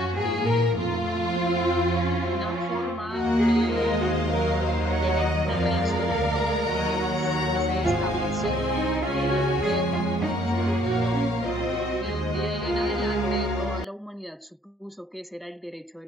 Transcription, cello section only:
0.00 0.15 F#4 medium
0.16 0.46 G#4 medium
0.45 0.53 A#4 medium
0.75 2.78 F4 medium
3.12 3.40 F#4 medium
3.41 3.71 G#4 medium
3.71 4.01 A#4 medium
4.01 4.09 F#4 medium
4.30 4.59 A#4 medium
4.59 4.89 C5 medium
4.88 5.19 C#5 loud
5.18 5.49 D#5 medium
5.48 7.55 A#4 medium
7.85 7.93 F4 loud
8.13 8.21 F#4 medium
8.44 8.52 G#4 medium
8.73 9.02 D#4 medium
9.03 9.32 F4 medium
9.32 9.61 F#4 medium
9.62 9.70 G#4 loud
9.92 10.00 F4 medium
10.22 10.30 D#4 medium
10.52 10.67 F4 medium
10.68 10.82 G#4 medium
10.83 11.12 F#4 medium
11.13 11.21 C#4 medium
11.43 11.72 F4 medium
11.74 12.04 F#4 medium
12.03 12.11 G#4 medium
12.34 12.42 F#4 medium
12.63 12.93 F4 medium
12.93 13.23 G#4 medium
13.23 13.53 F#4 medium
13.53 13.84 F4 medium

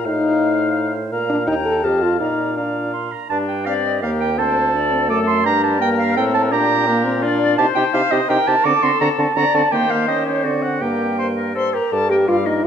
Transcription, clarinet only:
0.05 1.12 C5 medium
1.12 1.46 A#4 medium
1.47 1.85 A#4 medium
1.83 2.19 D#5 medium
2.20 2.56 D5 medium
2.56 2.92 D5 medium
2.93 3.13 C6 medium
3.11 3.29 A#5 medium
3.29 3.38 A5 loud
3.48 3.65 G5 medium
3.66 3.74 F5 medium
3.85 4.02 D#5 medium
4.03 4.11 F5 medium
4.20 4.38 G5 loud
4.39 5.08 A5 loud
5.10 5.18 D6 loud
5.27 5.45 C6 loud
5.46 5.63 A#5 loud
5.63 5.81 A5 loud
5.81 5.89 G5 loud
5.99 6.16 F5 loud
6.17 6.25 G5 loud
6.34 6.42 A5 loud
6.52 7.22 A#5 loud
7.58 7.66 A5 loud
7.75 7.83 G5 loud
7.94 8.13 F5 loud
8.11 8.29 D#5 loud
8.29 8.49 G5 loud
8.47 8.67 A5 loud
8.65 8.84 D6 loud
8.83 9.00 C6 loud
9.01 9.09 A#5 loud
9.18 9.38 A5 loud
9.37 9.56 A#5 loud
9.54 9.73 A5 loud
9.72 9.91 G5 loud
9.90 10.07 F5 loud
10.08 10.25 D#5 loud
10.26 10.44 C#5 medium
10.44 10.64 D5 medium
10.62 10.82 F#5 medium
10.81 11.55 G5 medium
11.93 12.12 G3 medium
12.11 12.30 A#3 medium
12.28 12.47 G3 medium
12.46 12.64 A#3 medium

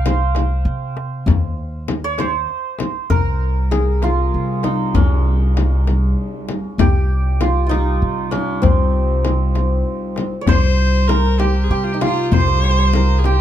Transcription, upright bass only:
0.00 0.61 C2 medium
0.65 1.23 C3 medium
1.26 2.45 D#2 medium
3.10 4.29 C2 medium
4.34 4.91 C3 medium
4.94 6.13 C2 loud
6.78 7.97 C2 medium
8.02 8.59 C3 medium
8.62 9.82 C2 medium
10.47 11.66 C2 medium
11.70 12.28 C3 medium
12.32 13.40 C2 loud

